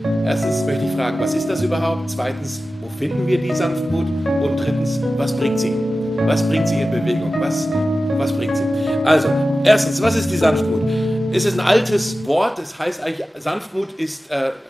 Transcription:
X:1
M:4/4
L:1/16
Q:"Swing 16ths" 1/4=78
K:C#m
V:1 name="Tine electric piano"
[Cc]2 [Fe]4 [Dd]8 z2 | B2 [Dd]4 [Cc]4 [B,B]2 [A,A]3 z | [Cc]2 [E,e]4 [Dd]2 [Dd]2 [Cc]2 [Cc]2 [Dd]2 | [Cc]6 [A,A]8 z2 |]
V:2 name="Tine electric piano" clef=bass
[A,,E,A,]4 [D,=G,C]2 z2 [^G,,F,B,]2 z6 | [C,E,B,]2 z2 [F,,E,^A,]4 [B,,D,=A,]2 z6 | [A,,E,A,]2 z2 [D,=G,C]4 [^G,,F,B,]2 z6 | [C,E,B,]2 z2 [F,,E,^A,]4 [B,,D,=A,]2 z6 |]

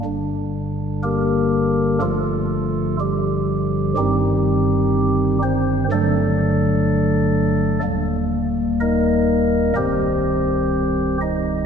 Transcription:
X:1
M:4/4
L:1/8
Q:1/4=62
K:Gm
V:1 name="Pipe organ"
z2 [B,GB]2 [A,FA]2 [G,G]2 | [G,EG]3 [Cc] [DAd]4 | z2 [EBe]2 [CGc]3 [Ee] |]
V:2 name="Pipe organ" clef=bass
[G,,,G,,D,G,D]4 [G,,,G,,D,F,]4 | [G,,,G,,E,C]4 [G,,,G,,D,^F,A,]4 | [E,,,E,,G,B,]4 [C,,,C,,E,G,]4 |]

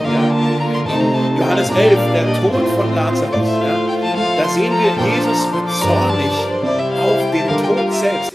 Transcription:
X:1
M:6/8
L:1/16
Q:3/8=73
K:Fmix
V:1 name="Violin"
f g a2 b c' a b a2 g f | b g f2 e d c4 z2 | [K:F] d e f2 g a f2 c'2 b a | g a b2 c' d' b2 a2 B c |
d e f2 g a f g f e f2 |]
V:2 name="Violin section"
B2 B2 B2 c2 c2 c2 | d2 d2 d2 c2 c2 c2 | [K:F] c6 A6- | A6 d6 |
c6 B6 |]
V:3 name="Violin section"
F2 F2 F2 E2 E2 E2 | D2 D2 D2 F2 F2 F2 | [K:F] F12 | D6 D6 |
E6 F6 |]
V:4 name="Harpsichord"
[D,B,F]6 [C,A,CE]6 | [B,,DG]6 [A,,Fc]6 | [K:F] A,,6 [A,Fc]6 | [B,,DB]6 [G,,DB]6 |
[C,CG]6 [D,B,B]6 |]
V:5 name="Viola section"
B,2 B,2 B,2 A,2 A,2 A,2 | G,2 G,2 G,2 C2 C2 C2 | [K:F] A,6 F,6- | F,12 |
G,12 |]
V:6 name="Cello section" clef=bass
D,6 C,6 | B,,6 A,,6 | [K:F] A,,6 A,6 | B,,6 G,,6 |
C,6 D,6 |]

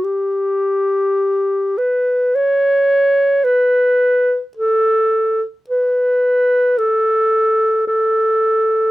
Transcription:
X:1
M:4/4
L:1/16
Q:1/4=54
K:Ador
V:1 name="Clarinet"
G6 B2 ^c4 B4 | A3 z B4 A4 A4 |]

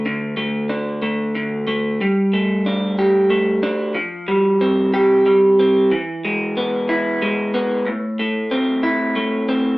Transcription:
X:1
M:6/8
L:1/8
Q:3/8=61
K:Gmix
V:1 name="Clean electric guitar"
[D,A,D] A, D A, D, A, | G, A, D G A, D | F, G, C G G, C | E, ^G, B, E G, B, |
A,, A, C E A, C |]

